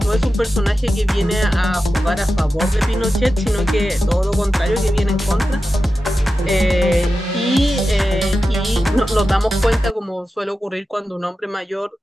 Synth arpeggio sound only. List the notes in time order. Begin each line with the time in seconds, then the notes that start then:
0.13 F3
0.23 D#4
0.34 G#3
0.56 G#3
0.88 G3
1.21 F3
1.31 G3
1.42 G#3
1.53 G3
1.64 G3
1.85 F3
1.96 D#4
2.07 G#3
2.28 G#3
2.60 G3
2.93 F3
3.04 G3
3.15 G#3
3.25 G3
3.37 G3
3.58 F3
3.69 D#4
3.80 G#3
4.01 G#3
4.33 G3
4.66 F3
4.76 G3
4.88 G#3
4.98 G3
5.09 G3
5.31 F3
5.41 D#4
5.52 G#3
5.74 G#3
6.06 G3
6.38 F3
6.49 G3
6.60 G#3
6.70 G3
6.82 G3
7.03 F3
7.78 G3
8.11 F3
8.22 G3
8.33 G#3
8.43 G3
8.54 G3
8.76 F3
8.86 D#4
8.98 G#3
9.19 G#3
9.51 G3
9.84 F3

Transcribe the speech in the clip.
no es un personaje que viene a jugar a favor de Pinochet, sino que todo lo contrario, que viene en contra. Eh, y eh, y no, nos damos cuenta, como suele ocurrir cuando un hombre mayor